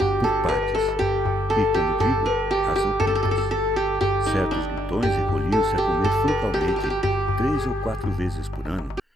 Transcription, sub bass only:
0.01 G1
1.00 G1
2.00 G1
3.01 G1
4.01 G1
5.03 G1
6.04 G1
7.03 G1
8.03 G1

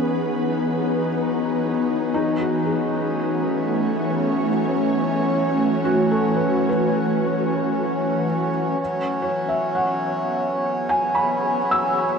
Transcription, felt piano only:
2.14 D#4
2.40 F#4
2.66 G#4
5.85 F#4
6.11 A4
6.36 B4
6.69 B4
9.22 C#5
9.49 E5
9.75 F#5
10.89 G#5
11.15 B5
11.71 E6

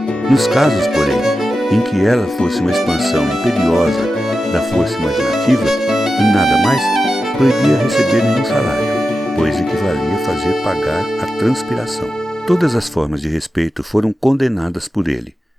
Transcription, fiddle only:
0.23 A4
0.35 B4
0.51 C#5
0.64 E5
0.79 D5
0.92 C#5
1.08 B4
1.21 C#5
1.39 A4
1.50 B4
2.72 D5
2.88 F#5
3.01 E5
3.16 D5
3.31 E5
3.46 D5
3.57 E5
3.73 D5
3.87 C#5
3.96 C#5
4.04 B4
4.15 C#5
4.32 E5
4.89 A4
5.03 B4
5.19 C#5
5.33 E5
5.50 D5
5.64 C#5
5.78 C#5
5.89 E5
6.06 F#5
6.19 G5
6.35 G5
6.64 B5
6.77 A5
6.95 G5
7.07 F#5
7.24 A4
7.36 B4
7.50 C#5
7.64 E5
7.80 D5
7.93 C#5
8.07 C#5
8.19 E5
8.37 A4
8.49 D5
9.66 A4

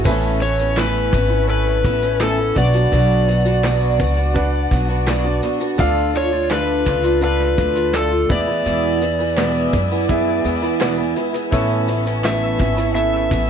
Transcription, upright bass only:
0.05 A1
1.13 G#1
1.84 A1
2.56 B1
2.92 B1
4.00 C#2
4.71 B1
5.79 D2
6.87 C#2
7.58 D2
8.30 E2
8.66 E2
9.73 F#2
10.45 E2
11.52 A1
12.60 G#1
13.31 A1

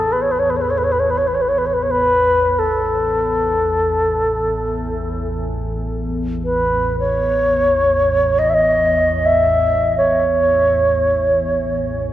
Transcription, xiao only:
Already playing: A4
0.12 B4
0.22 C#5
0.32 B4
0.40 C#5
0.50 B4
0.57 C#5
0.61 B4
0.70 C#5
0.78 B4
0.84 C#5
0.92 B4
1.00 C#5
1.10 B4
1.18 C#5
1.27 B4
1.35 C#5
1.42 B4
1.49 C#5
1.58 B4
1.66 C#5
1.73 B4
1.83 C#5
1.91 B4
2.59 A4
6.45 B4
7.00 C#5
8.39 D#5
8.50 E5
8.54 D#5
9.26 E5
9.98 C#5

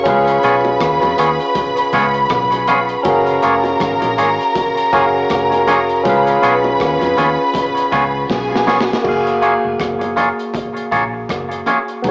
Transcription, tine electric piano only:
0.03 C#4 F4 G#4
0.08 B4 F5
3.03 C#4 F#4 G#4
3.08 A#4 F5
4.92 C#4 F#4 G#4 A#4 F5
6.03 C#4 F4 G#4
6.08 B4 F5
9.02 A#3 F#4
9.07 G#4 F5
12.02 B3 D#4
12.07 G#4

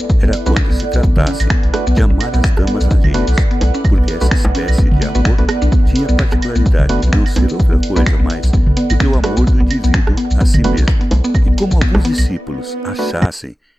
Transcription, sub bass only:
0.23 B1
0.46 B1
0.70 B1
0.93 B1
1.03 B1
1.17 B1
1.40 A1
1.63 B1
1.87 B1
2.10 B1
2.34 B1
2.57 B1
2.81 B1
3.04 B1
3.14 F#1
3.28 B1
3.61 B1
3.98 B1
4.21 B1
4.45 B1
4.68 B1
4.78 B1
4.92 B1
5.15 A1
5.38 B1
5.62 B1
5.85 B1
6.09 B1
6.32 B1
6.56 B1
6.79 B1
6.89 F#1
7.03 B1
7.36 B1
7.73 B1
7.96 B1
8.20 B1
8.43 B1
8.53 B1
8.67 B1
8.90 A1
9.13 B1
9.37 B1
9.60 B1
9.84 B1
10.07 B1
10.31 B1
10.54 B1
10.64 F#1
10.77 B1
11.11 B1
11.48 B1
11.71 B1
11.95 B1
12.18 B1

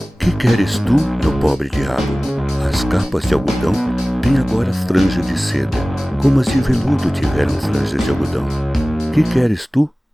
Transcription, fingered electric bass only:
0.22 G#1
0.49 G#1
0.73 G#2
0.86 B1
1.23 C#2
1.73 C#2
1.99 C#2
2.25 C#3
2.37 C#2
2.74 B1
3.24 B1
3.49 B1
3.74 B2
3.86 B1
4.23 B1
4.61 F#2
4.98 B1
5.36 G#1
5.73 F#1
6.12 C#2
6.48 F#1
6.87 F#1
7.23 F1
7.63 G#1
7.99 F1
8.38 C#2
8.75 D#2
9.14 A#1

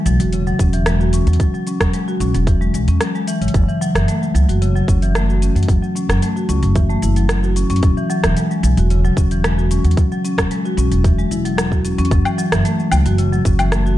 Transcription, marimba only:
0.06 F#3
0.20 F#4
0.33 C#3
0.47 F#3
0.60 C#4
0.74 E3
0.87 G#3
1.01 F#4
1.14 C#4
1.27 F#3
1.40 F#3
1.54 F#3
1.67 C#4
1.81 F#3
1.94 G#3
2.08 F#4
2.21 C#4
2.35 F#3
2.48 E3
2.61 G#3
2.74 G#3
2.88 C#4
3.01 F#3
3.15 G#3
3.28 E3
3.42 C#3
3.55 F#3
3.69 E3
3.81 F#3
3.95 E3
4.08 A3
4.22 G#3
4.35 F#3
4.49 F#4
4.62 C#3
4.75 F#3
4.88 C#4
5.02 E3
5.15 A3
5.29 F#4
5.42 C#4
5.56 F#3
5.69 F#3
5.82 F#3
5.96 C#4
6.10 F#3
6.23 A3
6.36 F#4
6.49 C#4
6.63 F#3
6.76 E3
6.90 A3
7.03 E4
7.16 F#3
7.29 F#3
7.43 F#4
7.56 C#4
7.70 C#4
7.83 F#3
7.97 E3
8.10 F#3
8.24 E3
8.37 G#3
8.51 G#3
8.64 F#3
8.78 F#4
8.91 C#3
9.05 F#3
9.17 C#4
9.31 E3
9.44 G#3
9.58 F#4
9.71 C#4
9.85 F#3
9.98 F#3
10.12 F#3
10.24 C#4
10.38 F#3
10.51 G#3
10.65 F#4
10.78 C#4
10.92 F#3
11.04 E3
11.19 G#3
11.31 E4
11.45 F#3
11.58 F#3
11.72 F#4
11.85 C#4
11.99 C#4
12.12 F#3
12.26 E3
12.38 F#3
12.52 E3
12.65 A3
12.79 G#3
12.92 F#3
13.06 F#4
13.19 C#3
13.33 F#3
13.46 C#4
13.60 E3
13.72 A3
13.86 F#4

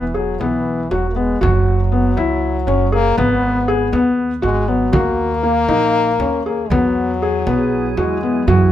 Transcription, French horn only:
Already playing: E3
0.15 F#3
0.40 E3
0.92 F#3
1.10 A#3
1.16 G#3
1.42 F#3
2.93 A#3
3.19 B3
4.42 G#3
4.69 F#3
4.95 A#3
6.46 A#3
6.72 F#3
7.98 G#3
8.48 E3

